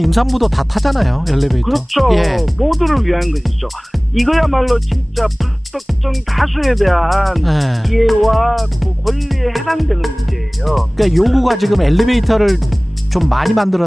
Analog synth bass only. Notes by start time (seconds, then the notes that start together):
0.04 G#1
0.42 G#1
0.77 G#1
1.16 G#1
1.50 G#1
1.99 G#1
2.38 G#1
2.72 G#1
3.10 G#1
3.45 G#1
3.94 G#1
4.32 G#1
4.67 G#1
5.06 G#1
5.40 G#1
5.89 G#1
6.28 G#1
6.63 G#1
7.01 G#1
7.36 G#1
7.85 G#1
8.23 G#1
8.58 G#1
8.96 G#1
9.31 G#1
9.80 G#1
10.18 G#1
10.53 G#1
10.91 G#1
11.26 G#1
11.75 G#1
12.13 G#1
12.48 G#1
12.86 G#1
13.21 G#1